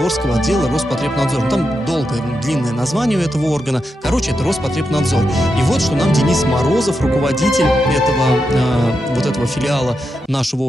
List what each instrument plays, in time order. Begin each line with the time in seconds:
0.08 double bass section B1, violin section D5 G5, viola section D5
0.30 cello section A3
0.52 cello section B3, violin section D5 G5
0.93 double bass section C2, cello section E4, violin section C5 E5 G5, viola section E5
1.36 cello section C4, violin section C5 E5 G5
1.59 cello section A3
1.81 double bass section D2, cello section B3, violin section B4 D5 G5, viola section D5
2.27 violin section G5
2.49 violin section A5
2.71 violin section A4 D5
2.94 violin section D6
3.17 violin section C6
3.39 violin section D6
3.62 viola section G4
4.04 double bass section B1, cello section B2, violin section B4 B5
4.25 double bass section E1, cello section E2, violin section E4 E5
4.47 double bass section F#1, cello section F#2, violin section F#4 F#5, viola section F#4
4.90 double bass section F#1, cello section F#2, violin section F#4 F#5
5.11 double bass section G1, cello section G2, violin section G4 G5
5.32 double bass section E1, cello section E2, violin section E4 E5
5.54 double bass section F#1, cello section F#2, violin section F#4 F#5
5.74 double bass section E1, cello section E2, violin section E4 E5, viola section G4
5.96 cello section D2, double bass section D2, violin section D4 D5
6.17 double bass section E1, cello section E2, violin section E4 E5, viola section A4
6.59 viola section G4
7.00 double bass section C2, cello section C3, viola section C5
7.11 cello section C3
7.21 double bass section C2, cello section C3
7.32 cello section C3
7.42 double bass section C2, cello section C3, violin section C5 C6
7.53 cello section C3
7.63 double bass section C2, cello section C3, violin section G4 G5
7.75 cello section C3
7.84 double bass section C2, cello section C3, violin section A4 A5
8.06 double bass section C2, cello section C3
8.17 cello section C3
8.27 double bass section C2, cello section C3, violin section F#4 F#5, viola section A4
8.39 cello section C3
8.49 double bass section C2, cello section C3
8.60 violin section E4 E5
8.69 double bass section D2, cello section D3, violin section E4 E5, viola section B4
8.82 cello section D3
8.93 double bass section D2, cello section D3
9.04 cello section D3
9.14 double bass section D2, cello section G3, violin section D4 D5
9.37 double bass section D2, cello section C3
9.58 double bass section D2, cello section D3
9.80 double bass section D2
10.01 double bass section D2, cello section D3
10.13 violin section E4 E5
10.22 violin section F#5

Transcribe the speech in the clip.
Орского отдела Роспотребнадзора. Ну, там долгое, длинное название у этого органа. Короче, это Роспотребнадзор. И вот что нам Денис Морозов, руководитель этого, э, вот этого филиала нашего